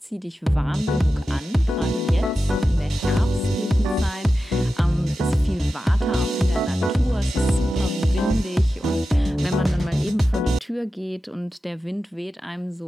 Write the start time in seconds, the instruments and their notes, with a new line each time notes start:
0.46 analog synth bass D2, kick
0.74 open hi-hat
0.87 analog synth bass D2, tine electric piano A3 B3 D4 F#4 B4
1.00 kick
1.27 analog synth bass D2, open hi-hat
1.55 kick
1.68 tine electric piano A3 B3 D4 F#4 B4
1.81 analog synth bass B1, open hi-hat
2.09 kick
2.22 tine electric piano A3 B3 D4 F#4 E5
2.35 analog synth bass G1, open hi-hat
2.49 tine electric piano G3 B3 D4 F#4 B4
2.63 analog synth bass G1, kick
2.90 open hi-hat
3.03 analog synth bass G1, tine electric piano G3 B3 D4 F#4 B4
3.17 kick
3.44 analog synth bass G1, open hi-hat
3.71 kick
3.85 tine electric piano G3 B3 D4 F#4 D5
3.97 analog synth bass D1, open hi-hat
4.25 kick
4.51 analog synth bass B1, tine electric piano G3 B3 D4 F#4 B4, open hi-hat
4.79 analog synth bass D2, kick
5.07 open hi-hat
5.20 analog synth bass D2, tine electric piano A3 B3 D4 F#4 B4
5.33 kick
5.60 analog synth bass D2, open hi-hat
5.87 kick
6.01 tine electric piano A3 B3 D4 F#4 B4
6.14 analog synth bass B1, open hi-hat
6.41 kick
6.55 tine electric piano A3 B3 D4 F#4 E5
6.68 analog synth bass F#2, open hi-hat
6.82 tine electric piano A3 B3 D4 F#4 B4
6.95 analog synth bass C2, kick
7.22 open hi-hat
7.35 analog synth bass C2, tine electric piano G3 C4 D4 E4 B4
7.49 kick
7.76 analog synth bass C2, open hi-hat
8.03 kick
8.17 tine electric piano G3 C4 D4 E4 C5
8.30 analog synth bass G1, open hi-hat
8.57 kick
8.84 analog synth bass E2, tine electric piano G3 C4 D4 E4 B4, open hi-hat
9.10 analog synth bass D2, kick, closed hi-hat
9.25 closed hi-hat, muted conga, high conga
9.38 open hi-hat, low conga
9.52 analog synth bass D2, tine electric piano A3 B3 D4 F#4 B4, closed hi-hat
9.65 kick, snare, closed hi-hat
9.79 snare, closed hi-hat, muted conga
9.92 analog synth bass D2, open hi-hat, low conga
10.07 closed hi-hat, high conga
10.19 kick, closed hi-hat, muted conga
10.33 tine electric piano A3 B3 D4 F#4 B4, closed hi-hat
10.46 analog synth bass B1, open hi-hat